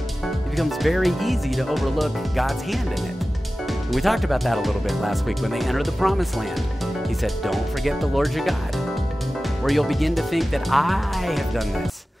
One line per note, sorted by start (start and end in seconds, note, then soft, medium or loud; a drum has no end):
0.00 0.62 D4 medium
0.00 0.62 A4 medium
0.00 0.63 E5 medium
0.09 0.26 D1 medium
0.09 open hi-hat loud
0.09 tambourine medium
0.22 0.32 D4 loud
0.22 0.32 F#4 medium
0.22 0.32 A4 medium
0.22 0.32 C#5 medium
0.22 0.32 F#5 loud
0.22 tambourine soft
0.22 high conga medium
0.33 0.42 B1 medium
0.33 kick loud
0.33 tambourine soft
0.33 tambourine medium
0.47 snare soft
0.47 tambourine soft
0.57 0.66 B2 medium
0.57 open hi-hat loud
0.57 tambourine medium
0.71 0.80 D4 medium
0.71 0.80 F#4 medium
0.71 0.80 A4 medium
0.71 0.80 B4 medium
0.71 0.80 A5 loud
0.71 snare soft
0.71 tambourine soft
0.80 0.90 B1 loud
0.80 kick loud
0.80 snare loud
0.80 tambourine soft
0.80 tambourine medium
0.95 tambourine soft
1.05 1.14 C3 medium
1.05 2.01 C4 medium
1.05 1.17 D4 medium
1.05 1.17 G4 medium
1.05 1.17 B4 medium
1.05 1.17 C5 medium
1.05 1.17 E5 medium
1.05 cross-stick medium
1.05 open hi-hat loud
1.05 tambourine medium
1.05 high conga medium
1.19 1.64 D4 medium
1.19 1.64 G4 medium
1.19 1.64 B4 medium
1.19 1.64 C5 medium
1.19 1.64 E5 medium
1.19 tambourine soft
1.29 1.46 C2 loud
1.29 kick loud
1.29 tambourine medium
1.43 cross-stick medium
1.43 tambourine soft
1.47 2.49 G4 medium
1.53 1.62 C3 medium
1.53 snare soft
1.53 open hi-hat loud
1.53 tambourine medium
1.67 1.75 D4 medium
1.67 1.75 G4 medium
1.67 1.75 B4 medium
1.67 1.75 C5 medium
1.67 1.75 E5 medium
1.67 tambourine soft
1.77 1.86 C2 medium
1.77 2.12 C#4 medium
1.77 2.12 G4 medium
1.77 2.12 A4 medium
1.77 2.12 B4 medium
1.77 2.12 E5 medium
1.77 kick loud
1.77 snare loud
1.77 tambourine medium
1.91 tambourine soft
2.01 2.18 A2 loud
2.01 4.46 A4 medium
2.01 open hi-hat loud
2.01 tambourine medium
2.14 2.24 C#4 medium
2.14 2.24 G4 medium
2.14 2.24 A4 medium
2.14 2.24 B4 medium
2.14 2.24 E5 medium
2.14 tambourine soft
2.14 high conga medium
2.25 2.34 A1 medium
2.25 kick loud
2.25 open hi-hat medium
2.25 tambourine medium
2.30 4.46 E5 medium
2.39 closed hi-hat soft
2.39 tambourine soft
2.49 2.58 A2 medium
2.49 2.62 C#4 medium
2.49 2.62 G4 medium
2.49 2.62 A4 medium
2.49 2.62 B4 medium
2.49 2.62 F#5 medium
2.49 open hi-hat loud
2.49 tambourine medium
2.56 3.61 B5 medium
2.62 snare soft
2.62 tambourine soft
2.72 2.82 A1 loud
2.72 kick loud
2.72 snare loud
2.72 tambourine medium
2.86 3.03 C#4 medium
2.86 3.03 G4 medium
2.86 3.03 A4 medium
2.86 3.03 B4 medium
2.86 3.03 F#5 medium
2.86 cross-stick medium
2.86 tambourine soft
2.97 3.06 A2 medium
2.97 open hi-hat loud
2.97 tambourine medium
2.97 high conga medium
3.11 tambourine soft
3.21 3.38 D2 loud
3.21 4.47 D4 medium
3.21 kick loud
3.21 tambourine medium
3.35 cross-stick medium
3.35 closed hi-hat soft
3.35 tambourine soft
3.45 3.54 D1 medium
3.45 open hi-hat loud
3.45 tambourine loud
3.45 tambourine medium
3.58 3.67 D4 medium
3.58 3.67 F#4 medium
3.58 3.67 A4 medium
3.58 3.67 C#5 medium
3.58 3.67 F#5 medium
3.58 tambourine soft
3.68 3.78 D2 medium
3.68 3.82 D4 medium
3.68 3.82 F#4 medium
3.68 3.82 A4 medium
3.68 3.82 C#5 medium
3.68 kick loud
3.68 snare loud
3.68 tambourine medium
3.83 closed hi-hat soft
3.83 tambourine soft
3.93 4.10 D1 medium
3.93 open hi-hat loud
3.93 tambourine medium
3.93 tambourine loud
4.07 4.16 D4 loud
4.07 4.16 F#4 medium
4.07 4.16 A4 medium
4.07 4.16 C#5 medium
4.07 4.16 F#5 loud
4.07 tambourine soft
4.07 high conga medium
4.17 4.26 B1 medium
4.17 kick loud
4.17 tambourine medium
4.30 snare soft
4.30 tambourine soft
4.41 4.50 B2 medium
4.41 open hi-hat loud
4.41 tambourine medium
4.55 4.64 D4 medium
4.55 4.64 F#4 medium
4.55 4.64 A4 medium
4.55 4.64 B4 medium
4.55 4.64 A5 loud
4.55 snare soft
4.55 tambourine soft
4.64 4.74 B1 loud
4.64 kick loud
4.64 snare loud
4.64 tambourine medium
4.79 tambourine soft
4.89 4.98 C3 medium
4.89 5.85 C4 medium
4.89 5.01 D4 medium
4.89 5.01 G4 medium
4.89 5.01 B4 medium
4.89 5.01 C5 medium
4.89 5.01 E5 medium
4.89 cross-stick medium
4.89 open hi-hat loud
4.89 tambourine medium
4.89 high conga medium
5.02 5.48 D4 medium
5.02 5.48 G4 medium
5.02 5.48 B4 medium
5.02 5.48 C5 medium
5.02 5.48 E5 medium
5.02 tambourine soft
5.13 5.30 C2 loud
5.13 kick loud
5.13 tambourine medium
5.27 cross-stick medium
5.27 tambourine soft
5.33 6.33 G4 medium
5.33 tambourine medium
5.37 5.46 C3 medium
5.37 snare soft
5.37 open hi-hat loud
5.37 tambourine medium
5.50 5.59 D4 medium
5.50 5.59 G4 medium
5.50 5.59 B4 medium
5.50 5.59 C5 medium
5.50 5.59 E5 medium
5.50 tambourine soft
5.60 5.70 C2 medium
5.60 5.96 C#4 medium
5.60 5.96 G4 medium
5.60 5.96 A4 medium
5.60 5.96 B4 medium
5.60 5.96 E5 medium
5.60 kick loud
5.60 snare loud
5.60 tambourine medium
5.75 tambourine soft
5.85 6.02 A2 medium
5.85 8.31 A4 medium
5.85 kick medium
5.85 snare loud
5.85 open hi-hat loud
5.85 tambourine medium
5.98 6.08 C#4 medium
5.98 6.08 G4 medium
5.98 6.08 A4 medium
5.98 6.08 B4 medium
5.98 6.08 E5 medium
5.98 tambourine soft
5.98 high conga medium
6.04 8.30 E5 medium
6.09 6.18 A1 medium
6.09 kick loud
6.09 tambourine soft
6.09 tambourine medium
6.23 snare medium
6.23 tambourine medium
6.23 tambourine soft
6.33 6.42 A2 medium
6.33 6.79 C#4 medium
6.33 6.79 G4 medium
6.33 6.79 A4 medium
6.33 6.79 B4 medium
6.33 6.79 F#5 medium
6.33 open hi-hat loud
6.33 tambourine medium
6.40 7.45 B5 medium
6.47 tambourine soft
6.47 tambourine medium
6.56 6.66 A1 loud
6.56 kick loud
6.56 snare loud
6.56 tambourine soft
6.56 tambourine medium
6.71 cross-stick medium
6.71 tambourine soft
6.80 6.90 A2 medium
6.80 6.92 C#4 loud
6.80 6.92 G4 medium
6.80 6.92 A4 medium
6.80 6.92 B4 medium
6.80 6.92 E5 loud
6.80 open hi-hat loud
6.80 tambourine medium
6.80 high conga medium
6.95 7.12 D4 medium
6.95 7.12 F#4 medium
6.95 7.12 A4 medium
6.95 7.12 C#5 medium
6.95 7.12 F#5 loud
6.95 tambourine soft
7.05 7.22 D2 loud
7.05 8.31 D4 medium
7.05 kick loud
7.05 tambourine medium
7.19 cross-stick medium
7.19 closed hi-hat soft
7.19 tambourine soft
7.29 7.38 D1 medium
7.29 open hi-hat loud
7.29 tambourine medium
7.43 7.51 D4 medium
7.43 7.51 F#4 medium
7.43 7.51 A4 medium
7.43 7.51 C#5 medium
7.43 7.51 F#5 medium
7.43 tambourine soft
7.53 7.62 D2 medium
7.53 7.66 D4 medium
7.53 7.66 F#4 medium
7.53 7.66 A4 medium
7.53 7.66 C#5 medium
7.53 7.66 F#5 loud
7.53 kick loud
7.53 snare loud
7.53 tambourine medium
7.67 closed hi-hat soft
7.67 tambourine soft
7.77 7.94 D1 loud
7.77 open hi-hat loud
7.77 tambourine medium
7.91 8.00 D4 medium
7.91 8.00 F#4 medium
7.91 8.00 A4 medium
7.91 8.00 C#5 medium
7.91 8.00 F#5 loud
7.91 tambourine soft
7.91 high conga medium
8.01 8.10 B1 medium
8.01 kick loud
8.01 tambourine medium
8.01 tambourine soft
8.15 snare soft
8.15 tambourine soft
8.25 8.34 B2 medium
8.25 open hi-hat loud
8.25 tambourine medium
8.39 8.48 D4 medium
8.39 8.48 F#4 medium
8.39 8.48 A4 medium
8.39 8.48 B4 medium
8.39 8.48 A5 loud
8.39 snare soft
8.39 tambourine soft
8.48 8.58 B1 loud
8.48 kick loud
8.48 snare loud
8.48 tambourine medium
8.64 tambourine soft
8.73 8.82 C3 medium
8.73 9.69 C4 medium
8.73 8.85 D4 medium
8.73 8.85 G4 medium
8.73 8.85 B4 medium
8.73 8.85 C5 medium
8.73 8.85 E5 loud
8.73 cross-stick medium
8.73 open hi-hat loud
8.73 tambourine medium
8.73 high conga medium
8.81 10.17 G4 medium
8.87 9.32 D4 medium
8.87 9.32 G4 medium
8.87 9.32 B4 medium
8.87 9.32 C5 medium
8.87 9.32 E5 loud
8.87 tambourine soft
8.97 9.14 C2 loud
8.97 kick loud
8.97 tambourine medium
9.11 cross-stick medium
9.11 tambourine soft
9.21 9.30 C3 medium
9.21 snare soft
9.21 open hi-hat loud
9.21 tambourine medium
9.35 9.43 D4 medium
9.35 9.43 G4 medium
9.35 9.43 B4 medium
9.35 9.43 C5 medium
9.35 9.43 E5 medium
9.35 tambourine soft
9.44 9.54 C2 medium
9.44 9.80 C#4 medium
9.44 9.80 G4 medium
9.44 9.80 A4 medium
9.44 9.80 B4 medium
9.44 9.80 E5 medium
9.44 kick loud
9.44 snare loud
9.44 tambourine medium
9.59 tambourine soft
9.69 9.86 A2 loud
9.69 11.90 A4 medium
9.69 open hi-hat loud
9.69 tambourine medium
9.81 9.92 C#4 medium
9.81 9.92 G4 medium
9.81 9.92 A4 medium
9.81 9.92 B4 medium
9.81 11.90 E5 medium
9.81 9.92 E5 medium
9.81 tambourine soft
9.81 high conga medium
9.93 10.02 A1 medium
9.93 kick loud
9.93 open hi-hat medium
9.93 tambourine soft
10.07 closed hi-hat soft
10.07 tambourine soft
10.16 10.26 A2 medium
10.16 10.30 C#4 medium
10.16 10.30 G4 medium
10.16 10.30 A4 medium
10.16 10.30 B4 medium
10.16 10.30 F#5 medium
10.16 open hi-hat loud
10.16 tambourine medium
10.24 11.29 B5 medium
10.31 snare soft
10.31 tambourine soft
10.41 10.50 A1 loud
10.41 kick loud
10.41 snare loud
10.41 tambourine soft
10.41 tambourine medium
10.54 10.71 C#4 medium
10.54 10.72 G4 medium
10.54 10.71 A4 medium
10.54 10.72 B4 medium
10.54 10.71 F#5 medium
10.54 cross-stick medium
10.54 tambourine soft
10.65 10.74 A2 medium
10.65 open hi-hat loud
10.65 tambourine loud
10.65 tambourine medium
10.65 high conga medium
10.78 tambourine soft
10.89 11.06 D2 loud
10.89 11.90 D4 medium
10.89 kick loud
10.89 tambourine medium
11.03 cross-stick medium
11.03 closed hi-hat soft
11.03 tambourine soft
11.13 11.22 D1 medium
11.13 open hi-hat loud
11.13 tambourine medium
11.27 11.35 D4 medium
11.27 11.35 F#4 medium
11.27 11.35 A4 medium
11.27 11.35 C#5 medium
11.27 11.35 F#5 medium
11.27 tambourine soft
11.36 11.46 D2 loud
11.36 11.50 D4 medium
11.36 11.50 F#4 medium
11.36 11.50 A4 medium
11.36 11.50 C#5 medium
11.36 11.50 F#5 loud
11.36 kick loud
11.36 snare loud
11.36 tambourine soft
11.36 tambourine medium
11.51 closed hi-hat soft
11.51 tambourine soft
11.60 11.78 D1 medium
11.60 open hi-hat medium
11.60 tambourine medium
11.75 11.84 D4 loud
11.75 11.84 F#4 medium
11.75 11.84 A4 medium
11.75 11.84 C#5 medium
11.75 11.84 F#5 loud
11.75 tambourine soft
11.75 high conga medium
11.85 11.90 B1 medium
11.85 kick loud
11.85 tambourine soft
11.85 tambourine medium